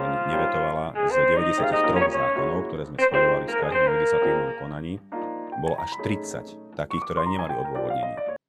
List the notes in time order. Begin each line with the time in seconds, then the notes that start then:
Already playing: A#2 F3 F4
0.17 G#2
0.32 G3 A#3 C#4 D#4 G4
0.43 G2
0.68 A#2
0.94 G#2 G#3 G#4
1.10 C4 C5
1.18 C3
1.33 D#4 D#5, muted upright bass stroke
1.44 G2
1.57 G#3 A#3 C4 D#4 F4 G4
1.63 F5
1.70 C2 D#4 D#5
1.83 G3 A#3 C#4 F4 A#4
1.94 G1 C#4
2.01 C#5
2.11 C#4 C#5
2.19 F1
2.35 G#3 A#3 C#4 E4 F#4
2.45 F#1
2.69 G#1
2.95 F1
2.99 C4 C5
3.11 G#3 C4 D#4 F4 G4 C5
3.21 G1
3.46 G#1 A#3
3.51 A#4
3.60 G#3 G#4
3.70 D#2 C4 C5
3.86 A#3 A#4, muted upright bass stroke
3.94 D2
4.21 F2 A#3 C4 D4 F4 G#4
4.47 A#2
4.71 G#2
4.97 G2
5.12 A#3 D4 D#4 F4
5.21 F2
5.47 D2
5.52 G5
5.66 G#5
5.73 C2
5.78 A#5
5.92 B5
5.98 F1 A3 C#4 D#4 G#4
6.23 G#1
6.48 B1
6.72 C#2
6.90 C#6
6.97 A#1 C#6
7.02 D6
7.17 C6
7.24 C2 A#5
7.39 G#5
7.49 D2 G5
7.64 A#4
7.75 F2 C4 D4 F4 G4 D5
7.90 F5
8.00 G2 D#5
8.16 D5, muted upright bass stroke
8.26 A#2 C#5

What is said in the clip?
nevetovala z 93 zákonov, ktoré sme schvaľovali v skrátenom legislatívnom konaní, bolo až 30 takých, ktoré nemali odôvodnenie.